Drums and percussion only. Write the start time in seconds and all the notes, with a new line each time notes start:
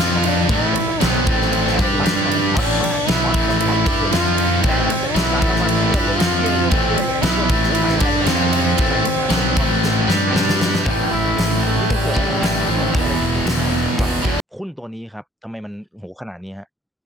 0.24 ride
0.49 kick, ride
0.76 ride
1.01 snare, ride
1.27 kick, ride
1.42 snare
1.53 ride
1.67 snare
1.79 kick, ride
2.06 snare, ride
2.31 ride
2.57 kick, crash
2.84 ride
3.08 snare, ride
3.34 kick, ride
3.49 snare
3.60 ride
3.86 kick, ride
4.12 snare, ride
4.38 ride
4.64 kick, ride
4.90 ride
5.16 snare, ride
5.42 kick, ride
5.56 snare
5.69 ride
5.94 kick, ride
6.20 snare, ride
6.46 ride
6.71 kick, ride
6.98 ride
7.23 snare, ride
7.49 kick, ride
7.63 snare
7.75 ride
7.88 snare
8.00 kick, ride
8.26 snare, ride
8.53 ride
8.78 kick, ride
9.05 ride
9.30 snare, ride
9.57 kick, ride
9.83 snare
10.10 snare
10.36 snare
10.49 snare
10.61 snare
10.75 snare
10.86 kick, open hi-hat
11.38 snare, open hi-hat
11.90 kick, open hi-hat
12.17 kick
12.43 snare, open hi-hat
12.95 kick, open hi-hat
13.47 snare, open hi-hat
13.99 kick, open hi-hat
14.25 kick